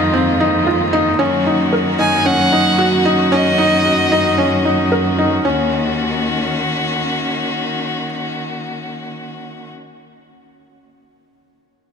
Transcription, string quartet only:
0.00 5.41 D#3 medium
0.00 1.16 G#3 medium
0.00 5.41 A#3 medium
0.00 1.16 F4 medium
1.20 5.41 C#4 medium
1.20 5.41 F#4 medium
5.45 9.72 D#3 medium
5.45 9.71 A#3 medium
5.45 9.71 C#4 medium
5.45 9.71 F#4 medium

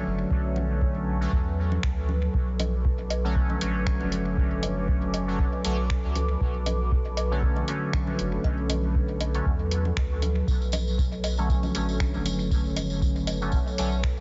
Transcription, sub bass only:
0.05 0.24 F#1 medium
0.31 1.27 B1 medium
1.32 1.78 E2 medium
1.83 2.29 D2 loud
2.34 3.56 B1 loud
3.61 3.94 A1 medium
4.01 5.47 F#1 medium
5.65 5.98 B1 loud
6.04 6.36 C#2 loud
6.41 7.63 B1 loud
8.19 8.38 F#1 medium
8.44 9.41 B1 loud
9.46 9.91 E2 medium
9.97 10.42 D2 medium
10.48 11.69 B1 medium
11.75 12.08 A1 medium
12.14 13.60 F#1 medium
13.78 14.11 B1 loud

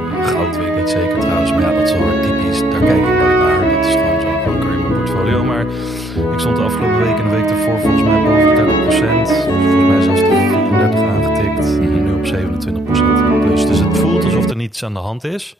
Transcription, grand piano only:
0.00 1.13 E2 soft
0.00 1.13 G#3 soft
0.00 1.13 E4 soft
0.00 1.14 B4 soft
1.16 1.96 C#2 soft
1.16 1.97 A3 soft
1.16 1.97 E4 soft
1.16 1.98 A4 soft
1.98 2.78 C#2 soft
1.98 2.79 A3 soft
1.98 2.79 E4 soft
1.98 2.79 F#4 soft
2.79 3.60 B1 soft
2.79 3.60 B3 soft
2.79 3.60 D#4 soft
2.79 3.61 A4 soft
3.61 4.44 C#2 soft
3.61 4.44 G#3 soft
3.61 4.44 E4 soft
3.61 4.45 G#4 soft
4.45 4.87 B1 soft
4.45 4.87 B3 soft
4.45 4.88 E4 soft
4.45 4.88 G#4 soft
4.88 5.29 B1 soft
4.88 5.29 B3 soft
4.88 5.31 E4 soft
4.88 5.31 G#4 soft
5.30 6.14 B1 soft
5.30 6.14 B3 soft
5.30 6.15 D#4 soft
5.30 6.15 F#4 soft
6.16 7.80 E2 soft
6.16 7.80 B3 soft
6.16 7.80 E4 soft
6.16 7.80 G#4 soft
7.83 8.64 C#2 medium
7.83 8.64 A3 soft
7.83 8.64 E4 soft
7.83 8.64 A4 soft
8.65 9.46 C#2 medium
8.65 9.46 F#3 medium
8.65 9.46 E4 soft
8.65 9.46 A4 soft
9.47 10.27 F#2 medium
9.47 10.28 F#3 soft
9.47 10.28 F#4 soft
9.47 10.28 A4 soft
10.29 10.70 G2 medium
10.29 10.71 B3 soft
10.29 10.71 D4 soft
10.29 10.70 G4 soft
10.70 11.13 A2 soft
10.70 11.13 A3 soft
10.70 11.14 C#4 soft
10.70 11.14 G4 soft
11.13 11.56 D2 soft
11.13 11.56 A3 soft
11.13 11.57 D4 soft
11.13 11.57 F#4 soft
11.57 12.84 D2 soft
11.57 12.84 A3 soft
11.57 12.84 D4 soft
11.57 12.85 F#4 soft
12.89 13.09 D2 medium
13.09 13.28 A3 soft
13.09 13.28 D4 soft
13.09 13.28 F#4 soft
13.30 13.49 A3 soft
13.30 13.49 D4 soft
13.30 13.49 F#4 soft
13.50 13.69 A3 soft
13.50 13.70 D4 soft
13.50 13.70 F#4 soft
13.71 13.92 E2 medium
13.93 14.11 A3 soft
13.93 14.12 C#4 soft
13.93 14.12 A4 soft
14.13 14.32 A3 soft
14.13 14.32 C#4 soft
14.13 14.32 A4 soft
14.34 14.51 A3 soft
14.34 14.51 C#4 soft
14.34 14.51 A4 soft

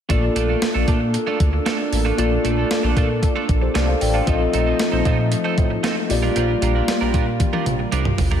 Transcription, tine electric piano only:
0.09 2.14 A#3 medium
0.09 2.14 F4 medium
0.09 2.15 A4 medium
0.09 2.15 D5 medium
2.17 4.23 A#3 medium
2.17 4.23 F4 medium
2.17 3.47 A4 medium
2.17 3.47 D5 medium
3.62 3.75 G4 medium
3.62 3.75 C5 medium
3.76 3.88 A4 medium
3.76 3.88 D5 medium
3.88 4.01 C5 medium
3.88 4.01 F5 medium
4.01 4.14 D5 medium
4.01 4.14 G5 medium
4.14 4.39 C5 soft
4.14 4.39 F5 medium
4.26 6.06 C4 medium
4.26 6.06 F4 medium
4.26 6.06 A4 medium
4.26 6.07 D#5 medium
6.09 6.16 A3 medium
6.09 8.14 F4 medium
6.09 8.15 G4 medium
6.09 8.15 D5 medium
6.15 8.17 A#3 medium

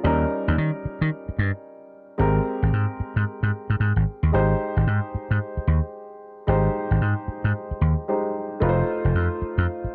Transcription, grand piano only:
0.03 2.14 G3 medium
0.03 2.15 C#4 medium
0.03 2.15 D#4 medium
0.03 2.15 A#4 medium
2.18 4.29 G#3 medium
2.18 4.29 C4 medium
2.18 4.29 G4 medium
2.18 4.30 A#4 medium
4.32 6.43 G#3 medium
4.32 6.43 D#4 medium
4.32 6.44 G4 medium
4.32 6.44 C5 medium
6.47 8.05 G#3 medium
6.47 8.05 D#4 medium
6.47 8.05 G4 medium
6.47 8.06 C5 medium
8.08 8.62 G#3 medium
8.08 8.60 D#4 medium
8.08 8.62 G4 medium
8.08 8.62 C5 medium
8.60 9.95 A3 medium
8.60 9.95 D#4 medium
8.60 9.95 F4 medium
8.60 8.70 B4 medium
8.69 9.95 C5 medium

